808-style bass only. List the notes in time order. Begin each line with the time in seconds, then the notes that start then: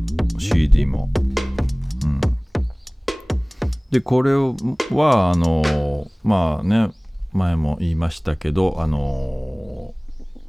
0.08 E2
0.19 A1
0.41 A2
0.51 F1
0.73 C3
0.83 F1
0.94 F1
1.16 C2
1.58 F1
1.91 C2
2.07 F1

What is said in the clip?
CD も。うん、でこれはあのまあね前も言いましたけどあの